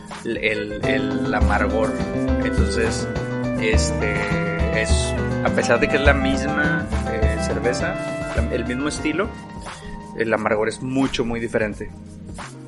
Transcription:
0.55 clarinet B4
0.70 clarinet C5
0.83 nylon-string guitar C3 B3 E4 G4, cavaquinho G4 B4 C5 E5, clarinet E5, pandeiro, shaker, surdo
0.97 cavaquinho B4 C5 E5, pandeiro, shaker
1.11 nylon-string guitar B3 E4 G4, clarinet C5, muted cavaquinho stroke, pandeiro
1.24 cavaquinho B4 C5 E5, pandeiro, shaker
1.41 nylon-string guitar G3 C4, cavaquinho G4 B4 C5 E5, pandeiro, shaker, surdo
1.56 nylon-string guitar B3 E4 G4, cavaquinho B4 C5 E5, pandeiro, shaker
1.69 clarinet D5, pandeiro, shaker
1.82 nylon-string guitar B3 E4 G4, cavaquinho B4 C5 E5, pandeiro, shaker
1.98 nylon-string guitar C3 G3, cavaquinho G4 B4 C5 E5, pandeiro, shaker, surdo
2.13 nylon-string guitar C3, muted cavaquinho stroke, pandeiro, shaker
2.27 nylon-string guitar B3 E4 G4, cavaquinho G4 B4 C5 E5, clarinet C5, pandeiro, surdo
2.41 cavaquinho B4 C5 E5, clarinet B4, pandeiro, shaker
2.57 nylon-string guitar G3, pandeiro, shaker, surdo
2.72 nylon-string guitar B3 E4 G4, cavaquinho B4 C5 E5, pandeiro, shaker
2.85 nylon-string guitar A#2, cavaquinho G4 B4 C5 E5, clarinet B4, pandeiro, shaker
2.98 nylon-string guitar A3 D4 F4, cavaquinho B4 C5 E5, pandeiro, shaker
3.15 nylon-string guitar B2, cavaquinho F4 A4 B4 D5, pandeiro, shaker, surdo
3.30 cavaquinho A4 B4 D5, pandeiro, shaker
3.43 clarinet D5, muted cavaquinho stroke, pandeiro, shaker
3.56 nylon-string guitar A3 D4 F4, cavaquinho A4 B4 D5, clarinet C5, pandeiro, shaker
3.72 nylon-string guitar B2 D#3, cavaquinho F4 A4 B4 D5, clarinet D5, pandeiro, shaker, surdo
3.87 nylon-string guitar A3 D4 F4, cavaquinho A4 B4 D5, pandeiro, shaker
4.00 clarinet F5, pandeiro, shaker
4.15 nylon-string guitar G#3 D4 F4, cavaquinho A4 B4 D5, pandeiro, shaker
4.30 nylon-string guitar E3, cavaquinho G#4, pandeiro, shaker, surdo
4.46 nylon-string guitar E3, muted cavaquinho stroke, pandeiro, shaker
4.59 cavaquinho E4 G#4 B4 D5, clarinet E5, pandeiro, surdo
4.72 nylon-string guitar G#3 D4 F4, cavaquinho G#4 B4 D5, pandeiro, shaker
4.89 nylon-string guitar B2, pandeiro, shaker, surdo
5.04 cavaquinho G#4 B4 D5, pandeiro, shaker
5.17 nylon-string guitar B2 G#3 D4 F4, cavaquinho E4 G#4 B4 D5, clarinet B4, pandeiro, shaker
5.30 cavaquinho G#4 B4 D5, clarinet C5, pandeiro, shaker
5.47 nylon-string guitar A2 G3 C4 E4, cavaquinho A4 C5 E5 G5, pandeiro, shaker, surdo
5.62 cavaquinho C5 E5 G5, pandeiro, shaker
5.75 nylon-string guitar G3 C4 E4, clarinet E5, muted cavaquinho stroke, pandeiro
5.88 cavaquinho C5 E5 G5, pandeiro, shaker
6.04 nylon-string guitar E3 A3, cavaquinho A4 C5 E5 G5, pandeiro, shaker, surdo
6.20 nylon-string guitar G3 C4 E4, cavaquinho C5 E5 G5, pandeiro, shaker
6.32 clarinet C5, pandeiro, shaker
6.47 nylon-string guitar G3 C4 E4, cavaquinho C5 E5 G5, pandeiro, shaker
6.63 nylon-string guitar A2 E3, cavaquinho A4 C5 E5 G5, pandeiro, shaker, surdo
6.78 nylon-string guitar A2, muted cavaquinho stroke, pandeiro, shaker
6.91 nylon-string guitar G3 C4 E4, cavaquinho A4 C5 E5 G5, pandeiro, surdo
7.05 clarinet C5, cavaquinho C5 E5 G5, pandeiro, shaker
7.22 nylon-string guitar E3, clarinet E5, pandeiro, shaker, surdo
7.36 nylon-string guitar G3 C4 E4, cavaquinho C5 E5 G5, clarinet E5, pandeiro, shaker
7.49 nylon-string guitar C#3, cavaquinho A4 C5 E5 G5, pandeiro
7.63 nylon-string guitar F3 C4 E4, cavaquinho C5 E5 G5, clarinet D5, pandeiro, shaker
7.79 nylon-string guitar D3, cavaquinho D4 A4 C5 F5, clarinet E5, pandeiro, shaker, surdo
7.95 cavaquinho A4 C5 F5, pandeiro, shaker
8.08 nylon-string guitar F3 C4 E4, muted cavaquinho stroke, pandeiro, shaker
8.21 cavaquinho A4 C5 F5, pandeiro, shaker
8.37 nylon-string guitar A2 D3, cavaquinho D4 A4 C5 F5, pandeiro, shaker, surdo
8.53 nylon-string guitar F3 C4 E4, cavaquinho A4 C5 F5, pandeiro, shaker
8.66 clarinet F5, pandeiro, shaker
8.80 nylon-string guitar B3 F4 A#4, cavaquinho A4 C5 F5, pandeiro, shaker
8.96 nylon-string guitar C#3, cavaquinho F4 B4 C#5 F5, pandeiro, shaker, surdo
9.12 nylon-string guitar C#3, muted cavaquinho stroke, pandeiro, shaker
9.24 nylon-string guitar B3 F4 A#4, cavaquinho F4 B4 C#5 F5, pandeiro, surdo
9.38 cavaquinho B4 C#5 F5, pandeiro, shaker
9.55 nylon-string guitar G#2, pandeiro, shaker, surdo
9.69 nylon-string guitar F3 B3 F4 A#4, cavaquinho B4 C#5 F5, pandeiro, shaker
9.83 nylon-string guitar D#3, cavaquinho F4 B4 C#5 F5, pandeiro
9.97 nylon-string guitar C#3 B3 F4 A#4, cavaquinho B4 C#5 F5, pandeiro, shaker

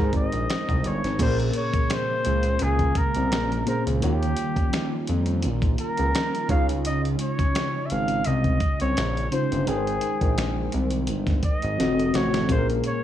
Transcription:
Already playing: analog synth bass G#2, tine electric piano G#3 D#4 G4 A#4 C5, flugelhorn A#4
0.13 analog synth bass G#1, flugelhorn D#5, kick, closed hi-hat
0.32 analog synth bass A#1, closed hi-hat
0.50 finger snap, snare, closed hi-hat
0.69 analog synth bass C2, kick, closed hi-hat
0.84 analog synth bass G1, flugelhorn C#5, closed hi-hat
1.04 analog synth bass G#1, snare, closed hi-hat
1.19 analog synth bass A#1, tine electric piano A#2 A#3 C#4 G#4 A#4, analog synth pad C#3 G#3 A#3 C#4, flugelhorn C5, kick, closed hi-hat, crash
1.28 tine electric piano A#4
1.40 closed hi-hat
1.53 flugelhorn C#5, closed hi-hat
1.74 kick, closed hi-hat
1.90 flugelhorn C5, finger snap, snare, closed hi-hat
2.25 analog synth bass C#2, closed hi-hat
2.43 closed hi-hat
2.59 analog synth bass C#2, flugelhorn G#4, closed hi-hat
2.79 kick, closed hi-hat
2.95 flugelhorn A#4, kick, closed hi-hat
3.15 analog synth bass C2, closed hi-hat
3.32 analog synth bass A#1, finger snap, snare, closed hi-hat
3.52 closed hi-hat
3.65 tine electric piano A#2 A#3 C#4 G#4 C5, flugelhorn A#4, closed hi-hat
3.87 analog synth bass C#2, closed hi-hat
4.01 analog synth bass D#2, tine electric piano D#3 A#3 F4 F#4 C#5, analog synth pad G3 C#4 D#4 F4, flugelhorn G4, closed hi-hat
4.09 tine electric piano G4
4.23 closed hi-hat
4.37 closed hi-hat
4.56 kick, closed hi-hat
4.73 finger snap, snare, closed hi-hat
5.07 analog synth bass F2, closed hi-hat
5.26 closed hi-hat
5.42 analog synth bass A#1, closed hi-hat
5.62 kick, closed hi-hat
5.78 flugelhorn A#4, closed hi-hat
5.97 analog synth bass C#2, closed hi-hat
6.15 finger snap, snare, closed hi-hat
6.35 closed hi-hat
6.48 analog synth bass C#2, tine electric piano C#3 C#4 D#4 F4 C#5, analog synth pad G#3, flugelhorn F5, kick, closed hi-hat
6.69 closed hi-hat
6.85 flugelhorn D#5, closed hi-hat
7.05 closed hi-hat
7.19 flugelhorn C#5, closed hi-hat
7.39 kick, closed hi-hat
7.55 finger snap, snare, closed hi-hat
7.86 flugelhorn E5
7.90 analog synth bass G#1, flugelhorn F5, closed hi-hat
8.08 closed hi-hat
8.24 analog synth bass C2, flugelhorn D#5, closed hi-hat
8.44 kick, closed hi-hat
8.60 kick, closed hi-hat
8.80 analog synth bass C2, flugelhorn C#5, closed hi-hat
8.97 analog synth bass A#1, finger snap, snare, closed hi-hat
9.17 closed hi-hat
9.31 tine electric piano C#3 C#4 D#4 F4 C5, flugelhorn C5, closed hi-hat
9.52 analog synth bass G1, closed hi-hat
9.67 analog synth bass G#1, analog synth pad D#3 G5, tine electric piano G#3 D#4 A#4 B4 G5, flugelhorn G#4, closed hi-hat
9.76 tine electric piano C5
9.87 closed hi-hat
10.01 closed hi-hat
10.21 analog synth bass A#1, kick, closed hi-hat
10.38 finger snap, snare, closed hi-hat
10.72 analog synth bass C2, closed hi-hat
10.90 closed hi-hat
11.07 analog synth bass G1, closed hi-hat
11.27 kick, snare, closed hi-hat
11.43 flugelhorn D#5, kick, closed hi-hat
11.62 analog synth bass G#1, closed hi-hat
11.78 analog synth bass F1, analog synth pad D#3 F3 A3 F#4, tine electric piano F3 C4 F#4 A4 D#5, snare, closed hi-hat
11.99 closed hi-hat
12.13 analog synth bass A1, tine electric piano C3 F3 F#4 A4 D#5, flugelhorn C#5, snare, closed hi-hat
12.34 snare, closed hi-hat
12.49 analog synth bass A#1, tine electric piano A#2 A#3 C#4 G#4 A#4, analog synth pad C#3 G#3 A#3 C#4, flugelhorn C5, kick, closed hi-hat
12.58 tine electric piano A#4
12.70 closed hi-hat
12.84 flugelhorn C#5, closed hi-hat

